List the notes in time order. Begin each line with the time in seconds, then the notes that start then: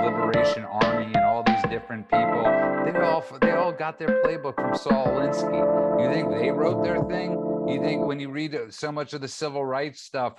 Already playing: D3 F3 A3 E4
0.34 D3 F3 A3 E4 D5, kick
0.81 D3 F3 A3 E4 D5, kick, cross-stick, snare
1.14 F5, kick
1.46 G5, cross-stick, snare
1.64 kick, cross-stick
2.12 D3 F3 A3 E4 F5
2.44 D3 G3 C4 E4 E5
2.94 D3 G3 C4 E4 C5
3.42 D3 G3 C4 E4 C5, cross-stick, snare
4.08 C5, snare
4.25 cross-stick
4.57 D3 G3 C4 E4
4.90 cross-stick, snare
5.05 D3 F3 A3 E4 D5, kick, crash
6.69 mid tom
6.86 floor tom
7.01 kick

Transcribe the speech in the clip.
Liberation Army and all these different people, they all they all got their playbook from Saul Alinsky. You think they wrote their thing? You think when you read so much of the civil rights stuff